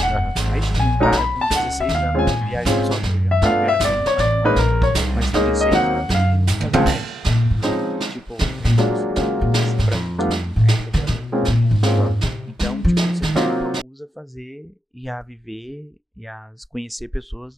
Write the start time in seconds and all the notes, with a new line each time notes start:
Already playing: E1
0.03 F#5
0.35 G#1, kick, snare, hi-hat pedal
0.62 snare
0.74 A#1, kick, snare
0.80 G#5
1.00 F#3 A3 C#4 D#4 A#5
1.12 B1, brush sweep, kick, snare
1.18 B5
1.38 A5, muted upright bass stroke
1.50 C#2, kick, snare, hi-hat pedal
1.56 F#5
1.80 E5
1.89 D#2, kick, snare
1.95 F5
2.14 G#3 C4 C#4 F4
2.19 G#5
2.27 A#2, brush sweep, kick, snare
2.41 G#2
2.53 F2
2.65 G#2 G#3 C4 C#4 F4, kick, snare, hi-hat pedal
2.91 snare
3.03 F#2, kick, snare
3.31 E5
3.42 G2 A3 B3 D4 F4 F5, brush sweep, kick, snare
3.68 E5
3.80 G1, kick, snare, hi-hat pedal
3.85 D5
4.05 C#5, muted upright bass stroke, snare
4.18 A1 D5, kick, snare
4.45 G#3 A#3 C#4 D#4 B4
4.56 A#1 A#4, brush sweep, kick, snare
4.82 C#5, kick
4.95 C2, kick, snare, hi-hat pedal
5.21 snare
5.33 C#2 G#3 A#3 C#4 D#4, kick, snare
5.61 D#5
5.71 D#2 F#3 A#3 C4 D#4 F#5, brush sweep, kick, snare
6.09 F#2, kick, snare
6.14 F5
6.47 G#2, snare, hi-hat pedal
6.61 high tom
6.73 C#2 F3 G#3 C4 F4, muted upright bass stroke, high tom
6.86 brush sweep, kick, snare, crash
7.24 A#2, snare
7.51 G#2
7.62 F3 G#3 C4 C#4 D#4, snare
8.00 brush sweep, snare
8.39 C3, snare
8.65 A#2, snare
8.78 F#3 G#3 A#3 D4 F4, snare
9.16 C#3 F#3 G#3 A#3 C#4 F4, brush sweep, snare
9.41 A#2
9.54 snare
9.79 G#2, snare
9.91 F2, snare
10.18 G3 A3 B3 D4 F4
10.31 brush sweep, snare
10.56 A2
10.68 snare
10.93 D3, snare
11.07 B2, snare
11.32 G#3 A#3 C4 C#4 F4
11.45 A#2, brush sweep, snare
11.71 G#2
11.83 G#3 A#3 C4 C#4 F4, snare
12.21 C3, snare
12.59 G#3, brush sweep, snare
12.85 F3
12.97 snare
13.22 D#3, snare
13.36 C3 F#3 A#3 C4 D#4 F4, snare
13.74 brush sweep, snare